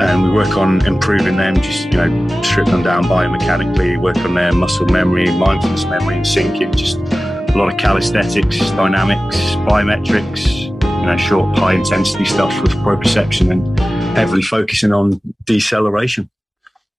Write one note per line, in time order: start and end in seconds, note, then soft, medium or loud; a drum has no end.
0.00 0.41 C3 medium
0.00 0.45 D#3 medium
0.00 0.21 G#3 medium
0.00 0.48 G#3 medium
0.00 0.46 C4 medium
0.00 0.22 D#4 medium
0.00 0.22 F4 medium
0.00 0.22 C5 medium
0.07 0.53 G#1 medium
0.07 1.22 G#4 loud
0.07 closed hi-hat medium
0.42 1.92 C3 medium
0.42 1.92 D#3 medium
0.42 1.69 G#3 medium
0.42 1.69 D#4 medium
0.42 1.70 F4 medium
0.42 1.70 C5 medium
0.42 closed hi-hat medium
0.48 1.93 G#3 medium
0.48 1.94 C4 medium
0.80 1.40 F1 medium
0.80 kick medium
0.80 closed hi-hat medium
1.19 1.56 C4 medium
1.19 snare medium
1.19 closed hi-hat medium
1.55 2.26 D4 medium
1.55 kick medium
1.55 closed hi-hat medium
1.91 2.38 A#1 medium
1.91 2.64 A#2 medium
1.91 2.67 F3 medium
1.91 3.17 G#3 medium
1.91 2.68 G#3 medium
1.91 3.17 D4 medium
1.91 2.67 D4 medium
1.91 3.18 F4 medium
1.91 3.18 A#4 medium
1.91 kick medium
1.91 closed hi-hat medium
2.29 3.04 F4 medium
2.29 closed hi-hat medium
2.50 2.80 G#1 medium
2.66 3.38 A#2 medium
2.66 3.42 F3 medium
2.66 3.42 G#3 medium
2.66 3.42 D4 medium
2.66 snare loud
2.66 closed hi-hat medium
3.03 3.33 A#1 medium
3.03 4.16 G#4 loud
3.03 closed hi-hat medium
3.39 3.70 A#1 medium
3.39 4.88 A#2 medium
3.39 4.89 F3 medium
3.39 4.66 G#3 medium
3.39 4.66 D4 medium
3.39 4.67 F4 medium
3.39 4.67 G#4 medium
3.39 closed hi-hat medium
3.45 4.90 G#3 medium
3.45 4.90 D4 medium
3.77 4.36 A#1 medium
3.77 kick medium
3.77 closed hi-hat medium
4.15 4.52 A#4 loud
4.15 snare medium
4.15 closed hi-hat medium
4.51 4.89 G1 medium
4.51 5.26 C5 loud
4.51 kick medium
4.51 closed hi-hat medium
4.87 5.18 F1 loud
4.87 5.63 F2 medium
4.87 5.61 C3 medium
4.87 5.61 D#3 medium
4.87 6.13 G#3 medium
4.87 5.64 G#3 medium
4.87 6.14 D#4 medium
4.87 5.64 D#4 medium
4.87 6.14 F4 medium
4.87 6.15 C5 medium
4.87 kick loud
4.87 closed hi-hat medium
5.26 5.61 G#4 medium
5.26 closed hi-hat medium
5.46 5.89 F1 medium
5.46 kick medium
5.62 6.35 C3 medium
5.62 6.37 D#3 medium
5.62 6.41 G#3 medium
5.62 6.38 D#4 medium
5.62 6.01 G4 medium
5.62 snare loud
5.62 closed hi-hat medium
6.00 6.46 G#1 medium
6.00 7.07 F4 medium
6.00 closed hi-hat medium
6.35 7.85 C3 medium
6.35 7.86 D#3 medium
6.35 7.62 G#3 medium
6.35 7.62 D#4 medium
6.35 7.62 F4 medium
6.35 7.63 D5 medium
6.35 closed hi-hat medium
6.41 7.87 G#3 medium
6.41 7.87 D#4 medium
6.73 7.33 F1 medium
6.73 kick medium
6.73 closed hi-hat medium
7.11 7.47 D#4 medium
7.11 snare loud
7.11 closed hi-hat medium
7.47 8.55 F4 loud
7.47 kick medium
7.47 closed hi-hat soft
7.85 8.31 A#1 loud
7.85 8.57 A#2 medium
7.85 8.60 F3 medium
7.85 9.11 G#3 medium
7.85 8.61 G#3 medium
7.85 9.11 D4 medium
7.85 8.60 D4 medium
7.85 9.11 F4 medium
7.85 9.12 A#4 medium
7.85 kick medium
7.85 closed hi-hat medium
8.22 closed hi-hat medium
8.42 8.72 G#1 medium
8.42 kick medium
8.59 9.32 A#2 soft
8.59 9.35 F3 medium
8.59 9.37 G#3 medium
8.59 9.35 D4 medium
8.59 8.97 G4 medium
8.59 snare medium
8.59 closed hi-hat medium
8.96 9.26 A#1 medium
8.96 10.41 G#4 medium
8.96 closed hi-hat medium
9.32 9.63 F1 medium
9.32 10.81 C3 soft
9.32 10.82 D#3 medium
9.32 10.58 G#3 medium
9.32 10.59 D#4 medium
9.32 10.59 F4 medium
9.32 10.60 C5 medium
9.32 closed hi-hat medium
9.38 10.83 G#3 medium
9.38 10.83 C4 medium
9.70 10.45 F1 medium
9.70 kick medium
9.70 closed hi-hat medium
10.08 snare medium
10.08 closed hi-hat medium
10.44 10.74 G1 medium
10.44 kick medium
10.44 closed hi-hat medium
10.81 11.27 F1 loud
10.81 11.19 F2 medium
10.81 11.19 C3 medium
10.81 11.19 D#3 medium
10.81 10.88 G3 medium
10.81 11.19 G#3 medium
10.81 11.17 C4 medium
10.81 11.45 D#4 medium
10.81 11.45 F4 medium
10.81 11.57 G#4 medium
10.81 11.46 C5 medium
10.81 kick loud
10.81 closed hi-hat medium
10.87 11.48 G#3 medium
11.18 12.29 D#3 soft
11.18 12.33 G#3 soft
11.18 12.30 C4 medium
11.18 closed hi-hat medium
11.39 12.63 G1 medium
11.54 11.62 G3 medium
11.54 12.19 D#4 medium
11.54 12.19 F4 medium
11.54 12.19 C5 medium
11.54 snare loud
11.54 closed hi-hat medium
11.58 12.21 G#3 medium
11.58 12.14 C5 loud
11.93 closed hi-hat medium
12.15 12.32 A#4 medium
12.28 13.77 C3 medium
12.28 13.78 D#3 medium
12.28 13.55 G#3 medium
12.28 13.55 D#4 medium
12.28 13.56 F4 medium
12.28 13.05 G#4 medium
12.28 13.56 C5 medium
12.28 closed hi-hat medium
12.33 13.80 G#3 medium
12.33 13.80 C4 medium
12.66 12.96 G#1 medium
12.66 kick medium
12.66 closed hi-hat medium
13.03 13.33 G#1 medium
13.03 snare loud
13.03 closed hi-hat medium
13.40 13.78 G#1 medium
13.40 kick medium
13.40 closed hi-hat soft
13.77 14.24 A#1 medium
13.77 14.15 A#2 medium
13.77 14.15 F3 medium
13.77 14.35 G#3 medium
13.77 14.15 G#3 medium
13.77 14.35 D4 medium
13.77 14.13 D4 medium
13.77 14.35 F4 medium
13.77 14.35 G#4 medium
13.77 14.35 A#4 medium
13.77 kick loud
13.77 closed hi-hat medium
14.00 snare soft
14.14 14.35 F3 soft
14.14 14.35 G#3 soft
14.14 14.35 D4 soft
14.14 closed hi-hat medium